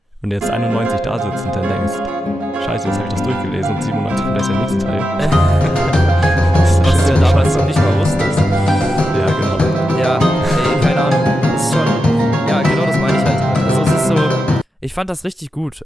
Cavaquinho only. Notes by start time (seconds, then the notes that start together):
0.41 F4 G#4 C5 F5
0.70 F4 G#4 C5 F5
0.85 F4 G#4 C5 F5
1.18 G#4 C5 F5
1.31 F4 G#4 C5 F5
1.46 G#4 C5 F5
1.63 F4 G#4 C#5 F5
1.92 F4 G#4 C#5 F5
2.07 F4 G#4 C#5 F5
2.40 G#4 C#5 F5
2.54 F4 G#4 C#5 F5
2.68 G#4 C#5 F5
2.85 D4 G4 B4 F5
3.15 D4 G4 B4 F5
3.29 D4 G4 B4 F5
3.63 G4 B4 F5
3.76 D4 G4 B4 F5
3.91 G4 B4 F5
4.08 E4 G4 C5 E5
4.38 E4 G4 C5 E5
4.53 E4 G4 C5 E5
4.86 G4 C5 E5
4.99 E4 G4 C5 E5
5.13 G4 C5 E5
5.31 F4 G#4 C5 F5
5.60 F4 G#4 C5 F5
5.75 F4 G#4 C5 F5
6.08 G#4 C5 F5
6.21 F4 G#4 C5 F5
6.36 G#4 C5 F5
6.53 F4 G#4 C#5 F5
6.83 F4 G#4 C#5 F5
6.98 F4 G#4 C#5 F5
7.30 G#4 C#5 F5
7.44 F4 G#4 C#5 F5
7.58 G#4 C#5 F5
7.76 D4 G4 B4 F5
8.05 D4 G4 B4 F5
8.19 D4 G4 B4 F5
8.52 G4 B4 F5
8.66 D4 G4 B4 F5
8.80 G4 B4 F5
8.98 E4 G4 C5 E5
9.27 E4 G4 C5 E5
9.41 E4 G4 C5 E5
9.75 G4 C5 E5
9.88 E4 G4 C5 E5
10.03 G4 C5 E5
10.20 D#4 G#4 C5 F5
10.49 D#4 G#4 C5 F5
10.64 D#4 G#4 C5 F5
10.96 G#4 C5 F5
11.10 D#4 G#4 C5 F5
11.24 G#4 C5 F5
11.42 G#4 C#5 F5 A#5
11.71 G#4 C#5 F5 A#5
11.85 G#4 C#5 F5 A#5
12.19 C#5 F5 A#5
12.32 G#4 C#5 F5 A#5
12.46 C#5 F5 A#5
12.63 E4 G4 C5 E5
12.93 E4 G4 C5 E5
13.07 E4 G4 C5 E5
13.41 G4 C5 E5
13.54 E4 G4 C5 E5
13.68 G4 C5 E5
13.85 E4 G4 C5 E5
14.15 E4 G4 C5 E5
14.29 E4 G4 C5 E5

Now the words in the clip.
wenn du jetzt 91 da sitzt und dann denkst, scheiße, jetzt habe ich das durchgelesen und 97 kommt erst der nächste Teil. Was du ja damals scheiße. noch nicht mal wusstest. Ja, genau. Ja, ey, keine Ahnung. Das ist schon, ja, genau das meine ich halt damit. Also es ist so, ich fand das richtig gut.